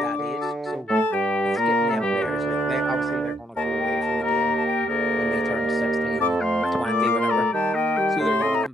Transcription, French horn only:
Already playing: D4
0.90 A3
1.13 G3
1.58 A#3
1.92 A3
2.03 G3
2.24 D3
3.58 A#3
4.22 A#3
4.88 A#3
5.54 A#3
6.19 C4
6.41 A3
6.63 C4
6.86 A3
7.07 A#3
7.30 A3
7.53 G3
7.74 A#3
7.98 G3
8.21 A3
8.43 C4

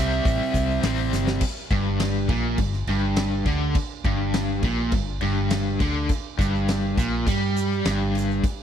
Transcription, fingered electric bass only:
Already playing: C2
0.25 A1
0.54 C2
0.83 A1
1.13 G1
1.71 G1
2.28 A#1
2.58 G1
2.87 G1
3.46 D2
4.04 G1
4.62 A#1
4.92 G1
5.22 G1
5.80 D2
6.39 G1
6.97 A#1
7.26 G2
7.85 G1

